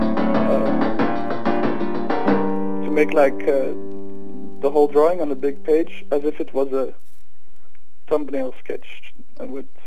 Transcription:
Already playing: A2 F#3 C4 D4
0.01 pandeiro
0.17 A2 F#3 C4 D4, pandeiro
0.34 A2, pandeiro
0.51 pandeiro
0.66 F#3 C4 D4, pandeiro
0.81 pandeiro
0.99 A#2 G3 D4 F4, pandeiro
1.15 pandeiro
1.30 pandeiro
1.45 A#2 G3 D4 F4, pandeiro
1.63 A#2, pandeiro
1.79 G3 D4 F4, pandeiro
1.94 pandeiro
2.09 D3 D4 G4 A#4, pandeiro
2.25 G2 G3 D4, pandeiro
2.29 G4 A#4

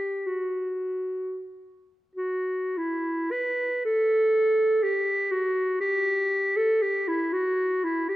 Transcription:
Already playing: G4
0.27 F#4
2.15 F#4
2.78 E4
3.31 B4
3.85 A4
4.83 G4
5.31 F#4
5.81 G4
6.57 A4
6.82 G4
7.08 E4
7.33 F#4
7.84 E4
8.09 G4

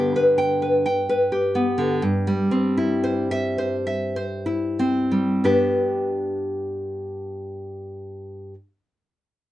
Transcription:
Already playing: G2 D3 B3 G4
0.16 B4
0.38 G5
0.62 B4
0.86 G5
1.09 B4
1.32 G4
1.55 B3
1.78 D3
2.02 G2
2.27 G3
2.51 C4
2.77 E4
3.04 C5
3.31 E5
3.58 C5
3.87 E5
4.16 C5
4.46 E4
4.79 C4
5.12 G3
5.44 G2 B3 D4 G4 B4

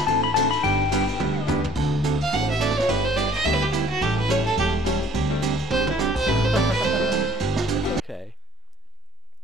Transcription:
0.07 A1 D3 A3 C4 F#4 A4 A5, ride
0.23 B5
0.34 D3 A3 C4 D4 F#4 A4 A5, hi-hat pedal, ride
0.51 B5, ride
0.63 G1 D3 G3 B3 D4 G4 G5, ride
0.91 D3 G3 B3 D4 G4 B4, hi-hat pedal, ride
1.08 ride
1.20 D2 D3 G3 B3 D4 G4, high tom
1.47 D3 G3 B3 D4 G4 B4, floor tom, hi-hat pedal
1.64 floor tom
1.75 D2 D3 A3 C4 F#4 A4, kick, crash
2.04 D3 A3 C4 F#4 A4, hi-hat pedal, ride
2.21 F5, ride
2.32 A1 D3 A3 C4 F#4 A4 F#5, ride
2.50 E5
2.59 D3 A3 C4 F#4 A4 D5, hi-hat pedal, ride
2.70 snare
2.77 C#5, snare
2.88 G1 G3 A3 B3 D4 E4 G4 B4, ride
3.05 C5
3.16 G3 B3 E4 G4 D5, hi-hat pedal, ride
3.33 D#5, ride
3.44 D2 G3 A3 B3 D4 E4 G4 E5, ride
3.53 B4
3.63 G4
3.73 G3 B3 E4 G4, hi-hat pedal, ride
3.89 F#4
4.01 A1 E3 G3 C#4 E4 G4 A4, ride
4.18 B4
4.28 E3 G3 A3 C#4 E4 G4 A4 C#5, hi-hat pedal, ride
4.45 A4, ride
4.57 E1 E3 G3 C#4 E4 G4 A4, ride
4.85 E3 G3 A3 C#4 E4 G4 A4, hi-hat pedal, ride
5.02 ride
5.14 D2 D3 G3 C4 D4 G4, ride
5.30 G3 A3 C4 D4 G4
5.41 D3 G3 C4 D4 G4, hi-hat pedal, ride
5.59 ride
5.70 A1 D3 G3 C4 D4 G4 C5, high tom
5.87 E4, high tom
5.98 D3 G3 C4 D4 G4, snare, hi-hat pedal
6.16 C5, kick, crash
6.26 A1 E3 G3 A3 C4 E4 G4 A4 B4
6.45 C5
6.55 E3 G3 A3 C4 E4 G4 A4 D5, hi-hat pedal, ride
6.72 B4, ride
6.83 E1 E3 G3 C4 E4 A4 C5, ride
6.99 G3 A3 C4 E4 G4
7.11 E3 G3 C4 E4 A4, hi-hat pedal, ride
7.40 G1 D3 F3 B3 D4 G4, ride
7.56 snare
7.68 D3 F3 B3 D4 G4, hi-hat pedal, ride
7.83 G3 B3 D4 F4 G4, ride
7.95 D2 D3 F3 B3 D4 G4, snare, ride

